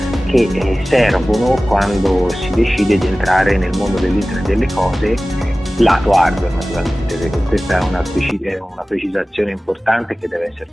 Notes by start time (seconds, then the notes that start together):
Already playing: B2 C#3 F#3 C#4 F#4 C#5 A#5
0.02 F#1 C#4 C#5, shaker
0.13 A#3 A#4, kick, snare, shaker
0.26 F#1 F#3 F#4, shaker
0.37 C#4 C#5, open hi-hat, shaker
0.50 F#1 F#3 F#4, shaker
0.61 F#3 E4 F#4 E5, kick, shaker
0.74 F#1 C#3 C#4, shaker
0.85 F#3 F#4, open hi-hat, shaker
0.98 F#1 C#3 C#4, shaker
1.09 F#4 F#5, kick, snare, shaker
1.22 G1 F#3 F#4, shaker
1.33 C#4 F#4 C#5 F#5, open hi-hat, shaker
1.46 G1 F#3 F#4, shaker
1.57 F#3 F#4, kick, shaker
1.70 F#1, shaker
1.81 F#3 F#4, open hi-hat, shaker
1.94 F#1 C#3 C#4, shaker
2.05 A#3 F#4 A#4 F#5, kick, snare, shaker
2.18 F#1 F#3 F#4, shaker
2.29 C#3 C#4, open hi-hat, shaker
2.42 F#1 F#3 F#4, shaker
2.53 F#3 F#4, kick, shaker
2.66 F#1 A#3 A#4, shaker
2.77 F#3 F#4, open hi-hat, shaker
2.90 F#2 C#3 C#4, shaker
3.01 A#3 A#4, kick, snare, shaker
3.14 F#1 F#3 F#4, shaker
3.25 C#3 C#4, open hi-hat, shaker
3.38 F#1 F#3 F#4, shaker
3.49 F#3 A#3 F#4 A#4, kick, shaker
3.62 F#1 F#4 F#5, shaker
3.73 F#3 F#4, open hi-hat, shaker
3.86 F#1 C#4 C#5, shaker
3.97 A#3 A#4, kick, snare, shaker
4.10 F#1 F#3 F#4, shaker
4.21 C#4 C#5, open hi-hat, shaker
4.34 F#1 F#3 F#4, shaker
4.45 F#3 C#4 F#4 C#5, kick, shaker
4.58 F#1 C#3 C#4, shaker
4.69 F#3 F#4, open hi-hat, shaker
4.82 F#1 C#3 C#4, shaker
4.93 F#4 F#5, kick, snare, shaker
5.06 G1 F#3 F#4, shaker
5.17 C#4 C#5, open hi-hat, shaker
5.30 G1 F#3 F#4, shaker
5.41 F#3 F#4, kick, shaker
5.54 F#1, shaker
5.65 F#3 F#4, open hi-hat, shaker
5.78 F#1 C#3 C#4, shaker
5.89 A#3 E4 A#4 E5, kick, snare, shaker
6.02 F#1 F#3 F#4, shaker
6.13 C#3 C#4, open hi-hat, shaker
6.26 F#1 F#3 F#4, shaker
6.37 F#3 F#4, kick, shaker
6.50 F#1 A#3 A#4, shaker
6.61 F#3 F#4, open hi-hat, shaker
6.74 F#1 C#3 C#4, shaker
6.85 A#3 A#4, kick, snare, shaker
6.98 A#1 F#3 F#4, shaker
7.09 C#3 C#4, open hi-hat, shaker
7.22 A#1 F#3 F#4, shaker
7.33 B2 E3 G3 B3 C#4 E4 C#5, kick, shaker
7.46 C#2 C#5 C#6, shaker
7.58 C#4 C#5, open hi-hat, shaker
7.70 C#2 G4 G5, shaker
7.81 E4 E5, kick, snare, shaker
7.94 C#2 C#4 C#5, shaker
8.06 A#4 A#5, open hi-hat, shaker
8.18 C#2 C#4 C#5, shaker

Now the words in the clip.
che eh, servono quando si decide di entrare nel mondo dell'internet delle cose lato hardware naturalmente, perché questa è una, speci- è una, precisazione importante che deve essere